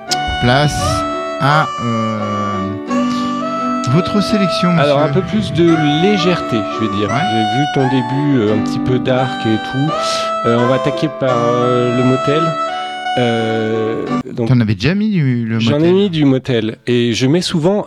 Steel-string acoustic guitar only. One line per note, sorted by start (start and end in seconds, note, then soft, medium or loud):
0.07 0.78 D3 medium
0.07 0.76 E3 medium
0.07 0.77 A3 medium
0.07 0.78 D4 medium
0.07 0.79 F#4 loud
0.77 1.13 E3 medium
0.77 1.13 A3 medium
0.77 1.12 D4 medium
0.77 1.11 F#4 medium
1.13 2.17 A3 soft
1.13 2.18 D4 soft
1.13 2.18 F#4 soft
2.17 2.53 E3 medium
2.17 2.53 A3 medium
2.17 2.52 D4 medium
2.17 2.51 F#4 medium
2.53 2.87 A3 soft
2.53 2.86 D4 soft
2.53 2.88 F#4 medium
2.86 3.57 G2 medium
2.86 3.58 D3 medium
2.86 3.56 G3 medium
2.86 3.57 B3 medium
2.86 3.58 D4 medium
2.86 3.58 G4 medium
3.57 3.93 G3 medium
3.57 3.93 B3 medium
3.57 3.92 D4 medium
3.57 3.91 G4 medium
3.92 4.28 G3 soft
3.92 4.29 B3 soft
3.92 4.28 D4 soft
3.92 4.28 G4 medium
4.27 4.98 C3 medium
4.27 4.97 E3 medium
4.27 4.98 A3 medium
4.27 4.98 E4 medium
4.27 4.99 G4 medium
4.98 5.33 E3 medium
4.98 5.33 A3 medium
4.98 5.33 E4 medium
4.98 5.31 G4 medium
5.32 5.67 A3 soft
5.32 5.68 E4 medium
5.32 5.68 G4 medium
5.67 6.38 D3 medium
5.67 6.37 E3 medium
5.67 6.37 A3 medium
5.67 6.38 D4 medium
5.67 6.38 F#4 medium
6.38 6.73 E3 medium
6.38 6.73 A3 medium
6.38 6.73 D4 medium
6.38 6.71 F#4 medium
6.73 7.77 A3 soft
6.73 7.78 D4 soft
6.73 7.78 F#4 medium
7.77 8.12 E3 medium
7.77 8.13 A3 medium
7.77 8.13 D4 medium
7.77 8.12 F#4 medium
8.13 8.47 A3 soft
8.13 8.47 D4 soft
8.13 8.48 F#4 medium
8.46 9.17 G2 medium
8.46 9.17 D3 medium
8.46 9.15 G3 medium
8.46 9.16 B3 medium
8.46 9.17 D4 medium
8.46 9.18 G4 loud
9.16 9.52 G3 medium
9.16 9.53 B3 medium
9.16 9.52 D4 medium
9.16 9.50 G4 medium
9.52 9.87 G3 soft
9.52 9.87 B3 soft
9.52 9.87 D4 medium
9.52 9.87 G4 medium
9.87 10.57 C3 medium
9.87 10.56 E3 medium
9.87 10.57 A3 medium
9.87 10.58 E4 medium
9.87 10.58 G4 medium
10.57 10.93 E3 medium
10.57 10.93 A3 medium
10.57 10.93 E4 medium
10.57 10.92 G4 medium
10.93 11.27 A3 soft
10.93 11.28 E4 soft
10.93 11.28 G4 medium
11.27 11.98 D3 medium
11.27 11.96 E3 medium
11.27 11.97 A3 medium
11.27 11.98 D4 medium
11.27 11.98 F#4 medium
11.97 12.32 E3 medium
11.97 12.32 A3 medium
11.97 12.31 D4 medium
11.97 12.30 F#4 medium
12.31 13.36 A3 soft
12.31 13.38 D4 medium
12.31 13.37 F#4 medium
13.37 13.72 E3 medium
13.37 13.73 A3 medium
13.37 13.72 D4 medium
13.37 13.71 F#4 medium
13.72 14.07 A3 soft
13.72 14.07 D4 soft
13.72 14.07 F#4 medium
14.06 14.21 G2 medium
14.06 14.21 D3 medium
14.06 14.21 G3 medium
14.06 14.21 B3 medium
14.06 14.21 D4 medium
14.06 14.21 G4 medium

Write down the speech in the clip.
place à votre sélection, monsieur Alors, un peu plus de légèreté, je vais dire. J'ai vu ton début euh, un petit peu dark et tout. Euh, on va attaquer par euh, le motel. T'en avais déjà mis du le J'en ai mis du motel et je mets souvent